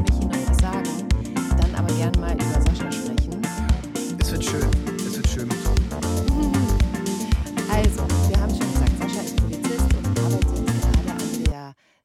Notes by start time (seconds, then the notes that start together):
0.06 C2 F3 G3 A#3 C4 D4 F4, kick, closed hi-hat
0.21 G3, closed hi-hat
0.33 C3 A#3 C4 D4 F4 A#4, open hi-hat
0.47 C2 C4, closed hi-hat
0.59 D4, kick, snare, closed hi-hat
0.72 F3 C4 D4 F4 A#4, closed hi-hat
0.85 G3, open hi-hat
0.99 A#3, closed hi-hat
1.10 A2 C4, muted clean electric guitar stroke, kick, closed hi-hat
1.25 D4, closed hi-hat
1.36 F3 C4 D4 F4 A4, open hi-hat
1.50 C2 G3, closed hi-hat
1.62 A#3, kick, snare, closed hi-hat
1.76 G2 C4, closed hi-hat
1.88 A#2 G3 C4 D4 F4 A#4, muted clean electric guitar stroke, open hi-hat
2.02 F3, muted clean electric guitar stroke, closed hi-hat
2.14 A#1 F3 A#3 C4 D4 F4 A4, kick, closed hi-hat
2.28 A3, closed hi-hat
2.39 A#2 A#3 D4 F4 A4, open hi-hat
2.54 A#1 D4, closed hi-hat
2.66 F4, kick, snare, closed hi-hat
2.79 F3 A#3 D4 F4 C5, closed hi-hat
2.92 A3, open hi-hat
3.05 A#3, closed hi-hat
3.17 D4, muted clean electric guitar stroke, kick, closed hi-hat
3.31 F4, closed hi-hat
3.43 F3 A#3 D4 F4 A4, open hi-hat
3.57 D2 A3, closed hi-hat
3.69 D2 A#3, kick, snare, closed hi-hat
3.83 D4, closed hi-hat
3.95 A#3 C4 D4 F4 A#4, muted clean electric guitar stroke, open hi-hat
4.09 F3, muted clean electric guitar stroke, closed hi-hat
4.20 G1 G3 A#3 D4 F4 A4, kick, closed hi-hat, cabasa
4.35 G3, closed hi-hat, cabasa
4.47 G2 A3 A#3 F4 G4 A4, open hi-hat, ride, cabasa
4.61 G1 A#3, closed hi-hat, cabasa
4.73 D4, kick, snare, closed hi-hat, cabasa
4.75 cabasa
4.86 F3 A#3 F4 G4 A4, closed hi-hat, cabasa
4.99 G3, open hi-hat, ride, cabasa
5.13 A3, closed hi-hat, cabasa
5.24 D2 A#3, muted clean electric guitar stroke, kick, closed hi-hat, cabasa
5.39 D4, closed hi-hat, cabasa
5.50 F3 A#3 F4 G4 A4, open hi-hat, ride, cabasa
5.65 G1 G3, closed hi-hat, cabasa
5.77 A3, kick, snare, closed hi-hat, cabasa
5.91 D2 A#3, closed hi-hat, cabasa
6.02 F2 G3 A#3 D4 F4 A4, muted clean electric guitar stroke, open hi-hat, ride, cabasa
6.16 D4, muted clean electric guitar stroke, closed hi-hat, cabasa
6.27 G1 F3 G3 A#3 D4 F4 A5, kick, closed hi-hat, cabasa
6.42 G3, closed hi-hat, cabasa
6.54 G2 A3 A#3 F4 G4 A4, open hi-hat, ride, cabasa
6.68 G1 A#3, closed hi-hat, cabasa
6.80 D4, kick, snare, closed hi-hat, cabasa
6.94 F3 A#3 F4 G4 A4, closed hi-hat, cabasa
7.06 G3, open hi-hat, ride, cabasa
7.20 A3, closed hi-hat, cabasa
7.32 D2 A#3, muted clean electric guitar stroke, kick, closed hi-hat, cabasa
7.46 D4, closed hi-hat, cabasa
7.57 F3 G3 A#3 D4 F4 G4 A4, open hi-hat, ride, cabasa
7.71 G1 G3, closed hi-hat, cabasa
7.73 cabasa
7.83 A3, kick, snare, closed hi-hat, cabasa
7.98 D2 A#3, closed hi-hat, cabasa
8.09 F2 D4, muted clean electric guitar stroke, open hi-hat, ride, cabasa
8.23 D4, muted clean electric guitar stroke, closed hi-hat, cabasa
8.34 C2 F3 G3 A#3 C4 D4 F4, kick, closed hi-hat, cabasa
8.49 G3, closed hi-hat, cabasa
8.61 C3 A#3 C4 D4 F4 A#4, open hi-hat, ride, cabasa
8.75 C2 C4, closed hi-hat, cabasa
8.87 D4, kick, snare, closed hi-hat, cabasa
9.00 F3 C4 D4 F4 A#4, closed hi-hat, cabasa
9.13 G3, open hi-hat, ride, cabasa
9.27 A#3, closed hi-hat, cabasa
9.38 A2 C4, muted clean electric guitar stroke, kick, closed hi-hat, cabasa
9.39 cabasa
9.52 D4, closed hi-hat, cabasa
9.64 F3 C4 D4 F4 A4, open hi-hat, ride, cabasa
9.78 C2 G3, closed hi-hat, cabasa
9.90 A#3, kick, snare, closed hi-hat, cabasa
10.03 G2 C4, closed hi-hat, cabasa
10.15 A#2 G3 C4 D4 F4 A#4, muted clean electric guitar stroke, open hi-hat, ride, cabasa
10.30 D4, muted clean electric guitar stroke, closed hi-hat, cabasa
10.41 A#1 F3 A#3 C4 D4 F4 A4, kick, closed hi-hat, cabasa
10.56 A3, closed hi-hat, cabasa
10.67 A#2 A#3 D4 F4 A4, open hi-hat, ride, cabasa
10.82 A#1 D4, closed hi-hat, cabasa
10.94 F4, kick, snare, closed hi-hat, cabasa
11.07 F3 A#3 D4 F4 A4, closed hi-hat, cabasa
11.19 A3, open hi-hat, ride, cabasa
11.34 A#3, closed hi-hat, cabasa
11.45 G2 D4, muted clean electric guitar stroke, kick, closed hi-hat, cabasa